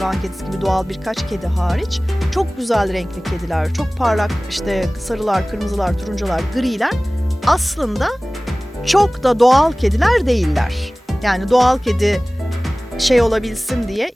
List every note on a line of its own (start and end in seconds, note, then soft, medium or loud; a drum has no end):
0.00 0.18 A1 medium
0.00 0.36 A4 medium
0.00 clap medium
0.00 closed hi-hat medium
0.00 impact medium
0.00 shaker medium
0.13 0.33 F3 medium
0.13 0.33 C4 medium
0.13 0.33 D4 medium
0.13 0.33 A4 medium
0.13 kick loud
0.13 snare medium
0.13 clap loud
0.13 closed hi-hat medium
0.13 shaker medium
0.26 closed hi-hat medium
0.26 shaker medium
0.39 1.02 G1 loud
0.39 1.02 G3 medium
0.39 1.02 B3 medium
0.39 1.02 D4 medium
0.39 1.02 A4 medium
0.39 shaker medium
0.52 closed hi-hat medium
0.52 shaker medium
0.65 1.19 B4 loud
0.65 kick loud
0.65 closed hi-hat medium
0.65 shaker medium
0.78 closed hi-hat medium
0.78 shaker medium
0.91 shaker medium
1.05 closed hi-hat medium
1.05 shaker medium
1.17 1.38 G1 loud
1.17 1.43 G3 medium
1.17 1.44 B3 medium
1.17 1.44 D4 medium
1.17 1.44 A4 medium
1.17 1.71 D5 loud
1.17 kick loud
1.17 snare medium
1.17 clap loud
1.17 closed hi-hat medium
1.17 shaker medium
1.31 closed hi-hat medium
1.31 shaker medium
1.43 2.47 D2 medium
1.43 shaker medium
1.56 closed hi-hat medium
1.56 shaker medium
1.69 1.96 G3 medium
1.69 1.96 B3 medium
1.69 1.96 D4 medium
1.69 1.96 A4 medium
1.69 2.10 B4 loud
1.69 kick loud
1.69 closed hi-hat medium
1.69 shaker medium
1.83 closed hi-hat medium
1.83 shaker medium
1.96 shaker soft
2.09 2.45 G4 medium
2.09 clap medium
2.09 closed hi-hat medium
2.09 shaker medium
2.21 2.48 G3 medium
2.21 2.48 B3 medium
2.21 2.48 D4 medium
2.21 2.48 G4 medium
2.21 kick loud
2.21 snare medium
2.21 clap loud
2.21 closed hi-hat medium
2.21 shaker medium
2.35 closed hi-hat medium
2.35 shaker medium
2.48 shaker medium
2.61 closed hi-hat soft
2.61 shaker medium
2.74 3.16 A1 loud
2.74 3.26 G3 medium
2.74 3.26 C#4 medium
2.74 3.26 E4 medium
2.74 3.26 A4 medium
2.74 3.28 B4 medium
2.74 kick loud
2.74 closed hi-hat medium
2.74 shaker medium
2.87 closed hi-hat medium
2.87 shaker medium
3.00 shaker medium
3.13 closed hi-hat medium
3.13 shaker medium
3.25 3.47 A1 loud
3.25 3.75 A4 medium
3.25 kick loud
3.25 snare medium
3.25 clap loud
3.25 closed hi-hat medium
3.25 shaker medium
3.39 closed hi-hat medium
3.39 shaker medium
3.52 4.35 E2 medium
3.52 shaker medium
3.65 closed hi-hat medium
3.65 shaker medium
3.78 4.02 C#5 loud
3.78 kick loud
3.78 closed hi-hat medium
3.78 shaker medium
3.92 closed hi-hat medium
3.92 shaker medium
4.04 4.17 G3 medium
4.04 4.17 C#4 medium
4.04 4.17 E4 medium
4.04 4.18 A4 medium
4.04 4.53 C#5 loud
4.04 shaker soft
4.17 clap medium
4.17 closed hi-hat medium
4.17 shaker medium
4.30 4.50 G3 medium
4.30 4.50 C#4 medium
4.30 4.50 E4 medium
4.30 4.50 A4 medium
4.30 kick loud
4.30 snare medium
4.30 clap loud
4.30 closed hi-hat medium
4.30 shaker medium
4.44 closed hi-hat medium
4.44 shaker medium
4.56 5.19 E1 loud
4.56 5.19 G3 medium
4.56 5.19 D4 medium
4.56 5.19 E4 medium
4.56 5.19 B4 medium
4.56 shaker medium
4.70 closed hi-hat soft
4.70 shaker medium
4.83 5.36 D5 loud
4.83 kick loud
4.83 closed hi-hat medium
4.83 shaker medium
4.96 closed hi-hat medium
4.96 shaker medium
5.09 shaker medium
5.22 closed hi-hat medium
5.22 shaker medium
5.34 5.56 E1 loud
5.34 5.61 G3 medium
5.34 5.61 D4 medium
5.34 5.61 E4 medium
5.34 5.61 B4 medium
5.34 5.62 E5 loud
5.34 kick loud
5.34 snare medium
5.34 clap loud
5.34 closed hi-hat medium
5.34 shaker medium
5.48 closed hi-hat soft
5.48 shaker medium
5.61 6.65 B1 medium
5.61 6.61 D5 medium
5.61 shaker medium
5.74 closed hi-hat medium
5.74 shaker medium
5.87 6.13 G3 medium
5.87 6.13 D4 medium
5.87 6.13 E4 medium
5.87 6.13 B4 medium
5.87 kick loud
5.87 closed hi-hat medium
5.87 shaker medium
6.00 closed hi-hat medium
6.00 shaker medium
6.13 shaker soft
6.26 clap medium
6.26 closed hi-hat medium
6.26 shaker medium
6.39 6.65 G3 medium
6.39 6.65 D4 medium
6.39 6.65 E4 medium
6.39 6.65 A4 loud
6.39 kick loud
6.39 snare medium
6.39 clap loud
6.39 closed hi-hat medium
6.39 shaker medium
6.52 closed hi-hat medium
6.52 shaker medium
6.65 shaker medium
6.78 closed hi-hat soft
6.78 shaker medium
6.91 7.33 D2 loud
6.91 7.44 A3 medium
6.91 7.44 D4 medium
6.91 7.44 F4 medium
6.91 7.45 C5 loud
6.91 7.44 C5 medium
6.91 kick loud
6.91 closed hi-hat medium
6.91 shaker medium
7.04 closed hi-hat medium
7.04 shaker medium
7.17 shaker medium
7.31 closed hi-hat medium
7.31 shaker medium
7.43 7.64 D2 loud
7.43 7.97 D5 loud
7.43 kick loud
7.43 snare medium
7.43 clap loud
7.43 closed hi-hat medium
7.43 shaker medium
7.57 closed hi-hat medium
7.57 shaker medium
7.70 8.53 A1 medium
7.70 shaker medium
7.82 closed hi-hat medium
7.82 shaker medium
7.96 8.36 C5 loud
7.96 kick loud
7.96 closed hi-hat medium
7.96 shaker medium
8.09 closed hi-hat medium
8.09 shaker medium
8.21 8.35 A3 medium
8.21 8.35 D4 medium
8.21 8.35 F4 medium
8.21 8.35 D5 medium
8.21 shaker soft
8.35 8.71 A4 medium
8.35 clap medium
8.35 closed hi-hat medium
8.35 shaker medium
8.47 8.67 A3 medium
8.47 8.67 D4 medium
8.47 8.67 F4 medium
8.47 8.68 G4 medium
8.47 kick loud
8.47 snare medium
8.47 clap loud
8.47 closed hi-hat medium
8.47 shaker medium
8.61 closed hi-hat medium
8.61 shaker medium
8.74 9.36 G1 loud
8.74 9.36 A3 medium
8.74 9.36 D4 medium
8.74 9.37 G4 medium
8.74 9.37 B4 medium
8.74 shaker medium
8.87 closed hi-hat medium
8.87 shaker medium
9.00 9.54 B4 loud
9.00 kick loud
9.00 closed hi-hat medium
9.00 shaker medium
9.13 closed hi-hat medium
9.13 shaker medium
9.26 shaker medium
9.39 closed hi-hat medium
9.39 shaker medium
9.51 9.73 G1 loud
9.51 9.78 A3 medium
9.51 9.78 D4 medium
9.51 9.78 G4 medium
9.51 10.06 D5 loud
9.51 9.78 D5 medium
9.51 kick loud
9.51 snare medium
9.51 clap loud
9.51 closed hi-hat medium
9.51 shaker medium
9.65 closed hi-hat medium
9.65 shaker medium
9.78 10.82 D2 medium
9.78 shaker medium
9.91 closed hi-hat medium
9.91 shaker medium
10.04 10.30 A3 medium
10.04 10.30 D4 medium
10.04 10.30 G4 medium
10.04 10.45 B4 loud
10.04 10.31 B4 medium
10.04 kick loud
10.04 closed hi-hat medium
10.04 shaker medium
10.17 closed hi-hat medium
10.17 shaker medium
10.31 shaker soft
10.43 10.80 G4 medium
10.43 clap medium
10.43 closed hi-hat medium
10.43 shaker medium
10.56 10.83 A3 medium
10.56 10.83 D4 medium
10.56 10.83 G4 medium
10.56 10.83 B4 medium
10.56 kick loud
10.56 snare medium
10.56 clap loud
10.56 closed hi-hat medium
10.56 shaker medium
10.70 closed hi-hat medium
10.70 shaker soft
10.83 shaker medium
10.96 closed hi-hat soft
10.96 shaker medium
11.08 11.50 A1 loud
11.08 11.61 A3 medium
11.08 11.61 E4 medium
11.08 11.62 G4 medium
11.08 11.61 G4 medium
11.08 11.61 C#5 loud
11.08 kick loud
11.08 closed hi-hat medium
11.08 shaker medium
11.22 closed hi-hat medium
11.22 shaker medium
11.35 shaker medium
11.48 closed hi-hat medium
11.48 shaker medium
11.60 11.82 A1 loud
11.60 11.88 A4 loud
11.60 kick loud
11.60 snare medium
11.60 clap loud
11.60 closed hi-hat medium
11.60 shaker medium
11.74 closed hi-hat medium
11.74 shaker medium
11.87 12.70 E2 loud
11.87 12.12 C#5 loud
11.87 shaker medium
12.00 closed hi-hat medium
12.00 shaker medium
12.13 12.87 C#5 loud
12.13 kick loud
12.13 closed hi-hat medium
12.13 shaker medium
12.26 closed hi-hat medium
12.26 shaker medium
12.39 12.52 A3 medium
12.39 12.52 E4 medium
12.39 12.52 G4 medium
12.39 12.52 E5 medium
12.39 shaker soft
12.52 clap medium
12.52 closed hi-hat medium
12.52 shaker medium
12.65 12.85 A3 medium
12.65 12.85 E4 medium
12.65 12.85 G4 medium
12.65 12.85 C#5 medium
12.65 kick loud
12.65 snare medium
12.65 clap loud
12.65 closed hi-hat medium
12.65 shaker medium
12.78 closed hi-hat medium
12.78 shaker medium
12.91 13.54 E1 loud
12.91 13.54 B3 medium
12.91 13.54 E4 medium
12.91 13.54 G4 medium
12.91 13.54 D5 loud
12.91 shaker medium
13.04 closed hi-hat soft
13.04 shaker medium
13.17 13.71 D5 loud
13.17 kick loud
13.17 closed hi-hat medium
13.17 shaker medium
13.30 closed hi-hat medium
13.30 shaker medium
13.43 shaker medium
13.57 closed hi-hat medium
13.57 shaker medium
13.69 13.90 E1 loud
13.69 13.96 B3 medium
13.69 13.96 E4 medium
13.69 13.96 G4 medium
13.69 13.96 D5 medium
13.69 13.96 E5 loud
13.69 kick loud
13.69 snare medium
13.69 clap loud
13.69 closed hi-hat medium
13.69 shaker medium
13.83 closed hi-hat medium
13.83 shaker medium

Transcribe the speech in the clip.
Van kedisi gibi doğal birkaç kedi hariç çok güzel renkli kediler, çok parlak işte sarılar, kırmızılar, turuncular, griler aslında çok da doğal kediler değiller. Yani doğal kedi şey olabilsin diye,